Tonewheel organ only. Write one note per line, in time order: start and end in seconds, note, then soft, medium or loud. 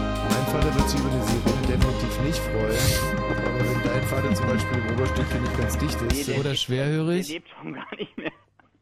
0.00 1.80 G#3 medium
0.00 1.80 G5 medium
0.00 1.80 C6 medium
0.00 1.78 D#6 medium
1.82 6.14 G#3 medium
1.82 6.14 D#4 medium
1.82 6.14 G4 medium
1.82 6.14 C5 medium
1.82 6.14 D#5 medium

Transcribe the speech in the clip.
mein Vater wird sich über eine Sirene definitiv nicht freuen. aber wenn dein Vater zum Beispiel im Oberstückchen nicht ganz dicht ist, Nee, der dann- lebt- Der lebt schon gar nicht mehr.